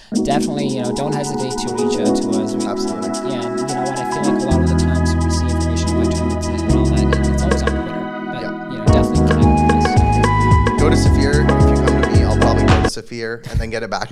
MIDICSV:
0, 0, Header, 1, 6, 480
1, 0, Start_track
1, 0, Key_signature, 5, "minor"
1, 0, Tempo, 545455
1, 129, Time_signature, 4, 2, 24, 8
1, 11348, End_track
2, 0, Start_track
2, 0, Title_t, "Flute"
2, 0, Program_c, 0, 73
2, 8294, Note_on_c, 0, 80, 85
2, 8673, Note_on_c, 0, 78, 85
2, 8686, Note_off_c, 0, 80, 0
2, 8777, Note_on_c, 0, 80, 97
2, 8790, Note_off_c, 0, 78, 0
2, 9015, Note_on_c, 0, 83, 98
2, 9028, Note_off_c, 0, 80, 0
2, 9492, Note_off_c, 0, 83, 0
2, 11348, End_track
3, 0, Start_track
3, 0, Title_t, "String machine"
3, 0, Program_c, 1, 50
3, 129, Note_on_c, 1, 68, 84
3, 129, Note_on_c, 1, 78, 75
3, 130, Note_on_c, 1, 82, 73
3, 130, Note_on_c, 1, 83, 88
3, 1793, Note_off_c, 1, 68, 0
3, 1793, Note_off_c, 1, 78, 0
3, 1793, Note_off_c, 1, 82, 0
3, 1793, Note_off_c, 1, 83, 0
3, 1810, Note_on_c, 1, 66, 79
3, 1810, Note_on_c, 1, 76, 75
3, 1810, Note_on_c, 1, 80, 75
3, 1810, Note_on_c, 1, 83, 93
3, 3710, Note_off_c, 1, 66, 0
3, 3711, Note_off_c, 1, 76, 0
3, 3731, Note_on_c, 1, 52, 81
3, 3731, Note_on_c, 1, 75, 73
3, 5854, Note_off_c, 1, 80, 0
3, 5890, Note_on_c, 1, 78, 73
3, 7775, Note_off_c, 1, 52, 0
3, 7775, Note_off_c, 1, 75, 0
3, 7775, Note_off_c, 1, 83, 0
3, 7791, Note_off_c, 1, 78, 0
3, 7810, Note_on_c, 1, 68, 75
3, 7811, Note_on_c, 1, 66, 86
3, 7811, Note_on_c, 1, 80, 77
3, 7812, Note_on_c, 1, 83, 90
3, 9473, Note_off_c, 1, 66, 0
3, 9473, Note_off_c, 1, 68, 0
3, 9490, Note_on_c, 1, 66, 86
3, 9490, Note_on_c, 1, 76, 73
3, 11348, Note_off_c, 1, 66, 0
3, 11348, Note_off_c, 1, 76, 0
3, 11348, Note_off_c, 1, 80, 0
3, 11348, Note_off_c, 1, 83, 0
3, 11348, End_track
4, 0, Start_track
4, 0, Title_t, "Tine electric piano"
4, 0, Program_c, 2, 4
4, 99, Note_on_c, 2, 56, 67
4, 115, Note_on_c, 2, 58, 60
4, 131, Note_on_c, 2, 59, 62
4, 146, Note_on_c, 2, 63, 64
4, 162, Note_on_c, 2, 66, 76
4, 292, Control_c, 2, 64, 127
4, 1063, Note_off_c, 2, 58, 0
4, 1071, Note_off_c, 2, 59, 0
4, 1079, Note_off_c, 2, 63, 0
4, 1087, Note_off_c, 2, 66, 0
4, 1471, Note_on_c, 2, 66, 61
4, 1476, Note_on_c, 2, 58, 51
4, 1565, Note_off_c, 2, 66, 0
4, 1568, Note_off_c, 2, 58, 0
4, 1572, Note_on_c, 2, 68, 69
4, 1578, Note_on_c, 2, 59, 57
4, 1703, Note_off_c, 2, 68, 0
4, 1706, Note_off_c, 2, 59, 0
4, 1712, Note_on_c, 2, 71, 61
4, 1717, Note_on_c, 2, 63, 51
4, 1760, Note_off_c, 2, 56, 0
4, 1781, Note_on_c, 2, 56, 72
4, 1797, Note_on_c, 2, 59, 66
4, 1812, Note_on_c, 2, 61, 67
4, 1821, Control_c, 2, 64, 0
4, 1828, Note_on_c, 2, 64, 69
4, 1844, Note_on_c, 2, 66, 80
4, 1938, Note_off_c, 2, 71, 0
4, 1941, Note_off_c, 2, 63, 0
4, 1977, Control_c, 2, 64, 127
4, 3251, Note_on_c, 2, 78, 68
4, 3474, Note_off_c, 2, 78, 0
4, 3490, Note_on_c, 2, 80, 73
4, 3619, Note_off_c, 2, 80, 0
4, 3630, Note_on_c, 2, 83, 71
4, 3680, Note_off_c, 2, 56, 0
4, 3688, Note_off_c, 2, 59, 0
4, 3696, Note_off_c, 2, 61, 0
4, 3700, Note_on_c, 2, 56, 72
4, 3704, Note_off_c, 2, 64, 0
4, 3711, Note_off_c, 2, 66, 0
4, 3716, Note_on_c, 2, 59, 66
4, 3732, Note_on_c, 2, 63, 64
4, 3742, Control_c, 2, 64, 0
4, 3748, Note_on_c, 2, 64, 64
4, 3763, Note_on_c, 2, 66, 83
4, 3897, Control_c, 2, 64, 127
4, 3946, Note_off_c, 2, 83, 0
4, 5126, Note_off_c, 2, 56, 0
4, 5134, Note_off_c, 2, 59, 0
4, 5142, Note_off_c, 2, 63, 0
4, 5150, Note_off_c, 2, 64, 0
4, 5155, Note_on_c, 2, 56, 55
4, 5158, Note_off_c, 2, 66, 0
4, 5163, Note_on_c, 2, 59, 52
4, 5170, Note_on_c, 2, 63, 48
4, 5179, Note_on_c, 2, 64, 52
4, 5187, Note_on_c, 2, 65, 49
4, 5243, Note_on_c, 2, 66, 60
4, 5245, Note_off_c, 2, 65, 0
4, 5850, Note_off_c, 2, 56, 0
4, 5861, Note_on_c, 2, 56, 72
4, 5866, Note_off_c, 2, 59, 0
4, 5877, Note_on_c, 2, 59, 68
4, 5882, Note_off_c, 2, 63, 0
4, 5892, Note_on_c, 2, 63, 66
4, 5894, Note_off_c, 2, 64, 0
4, 5903, Control_c, 2, 64, 0
4, 5907, Note_on_c, 2, 64, 64
4, 5913, Note_off_c, 2, 66, 0
4, 5923, Note_on_c, 2, 66, 78
4, 6055, Control_c, 2, 64, 127
4, 7760, Note_off_c, 2, 56, 0
4, 7768, Note_off_c, 2, 59, 0
4, 7776, Note_off_c, 2, 63, 0
4, 7783, Note_off_c, 2, 64, 0
4, 7791, Note_off_c, 2, 66, 0
4, 7797, Note_on_c, 2, 56, 110
4, 7805, Note_on_c, 2, 58, 98
4, 7812, Note_on_c, 2, 59, 101
4, 7820, Control_c, 2, 64, 0
4, 7820, Note_on_c, 2, 63, 97
4, 7827, Note_on_c, 2, 66, 122
4, 7978, Control_c, 2, 64, 127
4, 8099, Note_off_c, 2, 56, 0
4, 8103, Note_off_c, 2, 58, 0
4, 8107, Note_off_c, 2, 59, 0
4, 8111, Note_off_c, 2, 63, 0
4, 8114, Note_off_c, 2, 66, 0
4, 8175, Note_on_c, 2, 56, 72
4, 8183, Note_on_c, 2, 58, 66
4, 8191, Note_on_c, 2, 59, 63
4, 8198, Note_on_c, 2, 63, 64
4, 8206, Note_on_c, 2, 66, 79
4, 8942, Note_off_c, 2, 56, 0
4, 8946, Note_off_c, 2, 58, 0
4, 8950, Note_off_c, 2, 59, 0
4, 8954, Note_off_c, 2, 63, 0
4, 8958, Note_off_c, 2, 66, 0
4, 9477, Note_on_c, 2, 56, 75
4, 9485, Note_on_c, 2, 59, 75
4, 9493, Note_on_c, 2, 61, 72
4, 9501, Note_on_c, 2, 64, 70
4, 9502, Control_c, 2, 64, 0
4, 9508, Note_on_c, 2, 66, 85
4, 9662, Control_c, 2, 64, 127
4, 9963, Note_off_c, 2, 56, 0
4, 9967, Note_off_c, 2, 59, 0
4, 9971, Note_off_c, 2, 61, 0
4, 9975, Note_off_c, 2, 64, 0
4, 9979, Note_off_c, 2, 66, 0
4, 10097, Note_on_c, 2, 56, 87
4, 10105, Note_on_c, 2, 59, 78
4, 10112, Note_on_c, 2, 61, 80
4, 10120, Note_on_c, 2, 64, 80
4, 10128, Note_on_c, 2, 68, 95
4, 10767, Note_off_c, 2, 56, 0
4, 10771, Note_off_c, 2, 59, 0
4, 10775, Note_off_c, 2, 61, 0
4, 10778, Note_off_c, 2, 64, 0
4, 10783, Note_off_c, 2, 68, 0
4, 10916, Note_on_c, 2, 56, 90
4, 10923, Note_on_c, 2, 59, 81
4, 10930, Note_on_c, 2, 80, 73
4, 10931, Note_on_c, 2, 61, 76
4, 10938, Note_on_c, 2, 64, 80
4, 10946, Note_on_c, 2, 66, 92
4, 11153, Note_off_c, 2, 80, 0
4, 11173, Note_on_c, 2, 78, 76
4, 11322, Note_off_c, 2, 56, 0
4, 11326, Note_off_c, 2, 59, 0
4, 11330, Note_off_c, 2, 61, 0
4, 11333, Note_off_c, 2, 64, 0
4, 11337, Note_off_c, 2, 66, 0
4, 11348, Note_off_c, 2, 78, 0
4, 11348, End_track
5, 0, Start_track
5, 0, Title_t, "Fretless electric bass"
5, 0, Program_c, 3, 35
5, 3970, Note_on_c, 3, 40, 80
5, 5855, Note_off_c, 3, 40, 0
5, 5891, Note_on_c, 3, 37, 82
5, 6831, Note_off_c, 3, 37, 0
5, 7810, Note_on_c, 3, 32, 97
5, 7928, Note_off_c, 3, 32, 0
5, 8050, Note_on_c, 3, 39, 93
5, 8661, Note_off_c, 3, 39, 0
5, 8767, Note_on_c, 3, 32, 91
5, 9379, Note_off_c, 3, 32, 0
5, 9490, Note_on_c, 3, 30, 98
5, 9897, Note_off_c, 3, 30, 0
5, 9970, Note_on_c, 3, 37, 89
5, 10581, Note_off_c, 3, 37, 0
5, 10687, Note_on_c, 3, 30, 95
5, 11299, Note_off_c, 3, 30, 0
5, 11348, End_track
6, 0, Start_track
6, 0, Title_t, "Drums"
6, 130, Note_on_c, 9, 82, 68
6, 218, Note_off_c, 9, 82, 0
6, 268, Note_on_c, 9, 82, 52
6, 356, Note_off_c, 9, 82, 0
6, 370, Note_on_c, 9, 82, 90
6, 458, Note_off_c, 9, 82, 0
6, 513, Note_on_c, 9, 82, 42
6, 601, Note_off_c, 9, 82, 0
6, 609, Note_on_c, 9, 82, 56
6, 697, Note_off_c, 9, 82, 0
6, 745, Note_on_c, 9, 82, 48
6, 833, Note_off_c, 9, 82, 0
6, 848, Note_on_c, 9, 82, 86
6, 936, Note_off_c, 9, 82, 0
6, 989, Note_on_c, 9, 82, 53
6, 1077, Note_off_c, 9, 82, 0
6, 1090, Note_on_c, 9, 82, 69
6, 1178, Note_off_c, 9, 82, 0
6, 1231, Note_on_c, 9, 82, 53
6, 1319, Note_off_c, 9, 82, 0
6, 1325, Note_on_c, 9, 82, 97
6, 1413, Note_off_c, 9, 82, 0
6, 1476, Note_on_c, 9, 82, 52
6, 1564, Note_off_c, 9, 82, 0
6, 1569, Note_on_c, 9, 82, 63
6, 1657, Note_off_c, 9, 82, 0
6, 1701, Note_on_c, 9, 82, 49
6, 1789, Note_off_c, 9, 82, 0
6, 1811, Note_on_c, 9, 82, 74
6, 1899, Note_off_c, 9, 82, 0
6, 1951, Note_on_c, 9, 82, 48
6, 2039, Note_off_c, 9, 82, 0
6, 2050, Note_on_c, 9, 82, 67
6, 2138, Note_off_c, 9, 82, 0
6, 2188, Note_on_c, 9, 82, 50
6, 2276, Note_off_c, 9, 82, 0
6, 2291, Note_on_c, 9, 82, 94
6, 2379, Note_off_c, 9, 82, 0
6, 2434, Note_on_c, 9, 82, 43
6, 2522, Note_off_c, 9, 82, 0
6, 2529, Note_on_c, 9, 82, 57
6, 2617, Note_off_c, 9, 82, 0
6, 2664, Note_on_c, 9, 82, 49
6, 2752, Note_off_c, 9, 82, 0
6, 2767, Note_on_c, 9, 82, 89
6, 2855, Note_off_c, 9, 82, 0
6, 2908, Note_on_c, 9, 82, 49
6, 2996, Note_off_c, 9, 82, 0
6, 3009, Note_on_c, 9, 82, 68
6, 3097, Note_off_c, 9, 82, 0
6, 3150, Note_on_c, 9, 82, 54
6, 3238, Note_off_c, 9, 82, 0
6, 3244, Note_on_c, 9, 82, 94
6, 3332, Note_off_c, 9, 82, 0
6, 3396, Note_on_c, 9, 82, 52
6, 3484, Note_off_c, 9, 82, 0
6, 3489, Note_on_c, 9, 82, 65
6, 3577, Note_off_c, 9, 82, 0
6, 3622, Note_on_c, 9, 82, 49
6, 3710, Note_off_c, 9, 82, 0
6, 3732, Note_on_c, 9, 82, 78
6, 3820, Note_off_c, 9, 82, 0
6, 3871, Note_on_c, 9, 82, 50
6, 3959, Note_off_c, 9, 82, 0
6, 3971, Note_on_c, 9, 82, 67
6, 4059, Note_off_c, 9, 82, 0
6, 4109, Note_on_c, 9, 82, 51
6, 4197, Note_off_c, 9, 82, 0
6, 4212, Note_on_c, 9, 82, 97
6, 4300, Note_off_c, 9, 82, 0
6, 4355, Note_on_c, 9, 82, 43
6, 4443, Note_off_c, 9, 82, 0
6, 4451, Note_on_c, 9, 82, 59
6, 4539, Note_off_c, 9, 82, 0
6, 4586, Note_on_c, 9, 82, 51
6, 4674, Note_off_c, 9, 82, 0
6, 4689, Note_on_c, 9, 82, 91
6, 4777, Note_off_c, 9, 82, 0
6, 4831, Note_on_c, 9, 82, 50
6, 4919, Note_off_c, 9, 82, 0
6, 4933, Note_on_c, 9, 82, 69
6, 5021, Note_off_c, 9, 82, 0
6, 5073, Note_on_c, 9, 82, 56
6, 5161, Note_off_c, 9, 82, 0
6, 5166, Note_on_c, 9, 82, 98
6, 5254, Note_off_c, 9, 82, 0
6, 5317, Note_on_c, 9, 82, 53
6, 5405, Note_off_c, 9, 82, 0
6, 5411, Note_on_c, 9, 82, 66
6, 5499, Note_off_c, 9, 82, 0
6, 5543, Note_on_c, 9, 82, 50
6, 5631, Note_off_c, 9, 82, 0
6, 5654, Note_on_c, 9, 82, 76
6, 5742, Note_off_c, 9, 82, 0
6, 5792, Note_on_c, 9, 82, 53
6, 5880, Note_off_c, 9, 82, 0
6, 5892, Note_on_c, 9, 82, 72
6, 5980, Note_off_c, 9, 82, 0
6, 6029, Note_on_c, 9, 82, 51
6, 6117, Note_off_c, 9, 82, 0
6, 6132, Note_on_c, 9, 82, 91
6, 6220, Note_off_c, 9, 82, 0
6, 6271, Note_on_c, 9, 37, 86
6, 6275, Note_on_c, 9, 82, 45
6, 6359, Note_off_c, 9, 37, 0
6, 6363, Note_off_c, 9, 82, 0
6, 6371, Note_on_c, 9, 82, 60
6, 6459, Note_off_c, 9, 82, 0
6, 6506, Note_on_c, 9, 82, 48
6, 6594, Note_off_c, 9, 82, 0
6, 6609, Note_on_c, 9, 82, 89
6, 6611, Note_on_c, 9, 37, 85
6, 6697, Note_off_c, 9, 82, 0
6, 6699, Note_off_c, 9, 37, 0
6, 6749, Note_on_c, 9, 37, 91
6, 6750, Note_on_c, 9, 82, 51
6, 6837, Note_off_c, 9, 37, 0
6, 6838, Note_off_c, 9, 82, 0
6, 7811, Note_on_c, 9, 36, 112
6, 7811, Note_on_c, 9, 82, 69
6, 7899, Note_off_c, 9, 36, 0
6, 7899, Note_off_c, 9, 82, 0
6, 7949, Note_on_c, 9, 82, 51
6, 8037, Note_off_c, 9, 82, 0
6, 8053, Note_on_c, 9, 82, 97
6, 8141, Note_off_c, 9, 82, 0
6, 8190, Note_on_c, 9, 37, 89
6, 8194, Note_on_c, 9, 82, 43
6, 8278, Note_off_c, 9, 37, 0
6, 8282, Note_off_c, 9, 82, 0
6, 8288, Note_on_c, 9, 36, 98
6, 8290, Note_on_c, 9, 82, 60
6, 8376, Note_off_c, 9, 36, 0
6, 8378, Note_off_c, 9, 82, 0
6, 8425, Note_on_c, 9, 82, 52
6, 8513, Note_off_c, 9, 82, 0
6, 8529, Note_on_c, 9, 82, 88
6, 8530, Note_on_c, 9, 37, 92
6, 8617, Note_off_c, 9, 82, 0
6, 8618, Note_off_c, 9, 37, 0
6, 8669, Note_on_c, 9, 37, 94
6, 8670, Note_on_c, 9, 82, 52
6, 8757, Note_off_c, 9, 37, 0
6, 8758, Note_off_c, 9, 82, 0
6, 8768, Note_on_c, 9, 36, 98
6, 8771, Note_on_c, 9, 82, 73
6, 8856, Note_off_c, 9, 36, 0
6, 8859, Note_off_c, 9, 82, 0
6, 8911, Note_on_c, 9, 82, 54
6, 8999, Note_off_c, 9, 82, 0
6, 9006, Note_on_c, 9, 82, 93
6, 9009, Note_on_c, 9, 37, 97
6, 9094, Note_off_c, 9, 82, 0
6, 9097, Note_off_c, 9, 37, 0
6, 9157, Note_on_c, 9, 82, 53
6, 9245, Note_off_c, 9, 82, 0
6, 9250, Note_on_c, 9, 36, 100
6, 9250, Note_on_c, 9, 82, 67
6, 9338, Note_off_c, 9, 36, 0
6, 9338, Note_off_c, 9, 82, 0
6, 9382, Note_on_c, 9, 82, 49
6, 9386, Note_on_c, 9, 37, 83
6, 9470, Note_off_c, 9, 82, 0
6, 9474, Note_off_c, 9, 37, 0
6, 9492, Note_on_c, 9, 82, 79
6, 9580, Note_off_c, 9, 82, 0
6, 9631, Note_on_c, 9, 82, 52
6, 9719, Note_off_c, 9, 82, 0
6, 9730, Note_on_c, 9, 36, 115
6, 9731, Note_on_c, 9, 82, 69
6, 9818, Note_off_c, 9, 36, 0
6, 9819, Note_off_c, 9, 82, 0
6, 9868, Note_on_c, 9, 82, 52
6, 9956, Note_off_c, 9, 82, 0
6, 9971, Note_on_c, 9, 82, 101
6, 10059, Note_off_c, 9, 82, 0
6, 10110, Note_on_c, 9, 37, 87
6, 10114, Note_on_c, 9, 82, 45
6, 10198, Note_off_c, 9, 37, 0
6, 10202, Note_off_c, 9, 82, 0
6, 10208, Note_on_c, 9, 36, 101
6, 10209, Note_on_c, 9, 82, 60
6, 10296, Note_off_c, 9, 36, 0
6, 10297, Note_off_c, 9, 82, 0
6, 10344, Note_on_c, 9, 82, 51
6, 10432, Note_off_c, 9, 82, 0
6, 10449, Note_on_c, 9, 82, 94
6, 10450, Note_on_c, 9, 37, 91
6, 10537, Note_off_c, 9, 82, 0
6, 10538, Note_off_c, 9, 37, 0
6, 10588, Note_on_c, 9, 37, 93
6, 10589, Note_on_c, 9, 82, 52
6, 10676, Note_off_c, 9, 37, 0
6, 10677, Note_off_c, 9, 82, 0
6, 10687, Note_on_c, 9, 36, 103
6, 10691, Note_on_c, 9, 82, 74
6, 10775, Note_off_c, 9, 36, 0
6, 10779, Note_off_c, 9, 82, 0
6, 10832, Note_on_c, 9, 82, 54
6, 10920, Note_off_c, 9, 82, 0
6, 10925, Note_on_c, 9, 82, 98
6, 10928, Note_on_c, 9, 37, 98
6, 11013, Note_off_c, 9, 82, 0
6, 11016, Note_off_c, 9, 37, 0
6, 11076, Note_on_c, 9, 82, 53
6, 11164, Note_off_c, 9, 82, 0
6, 11169, Note_on_c, 9, 82, 69
6, 11170, Note_on_c, 9, 36, 101
6, 11172, Note_on_c, 9, 39, 91
6, 11257, Note_off_c, 9, 82, 0
6, 11258, Note_off_c, 9, 36, 0
6, 11260, Note_off_c, 9, 39, 0
6, 11302, Note_on_c, 9, 82, 49
6, 11306, Note_on_c, 9, 37, 85
6, 11348, Note_off_c, 9, 37, 0
6, 11348, Note_off_c, 9, 82, 0
6, 11348, End_track
0, 0, End_of_file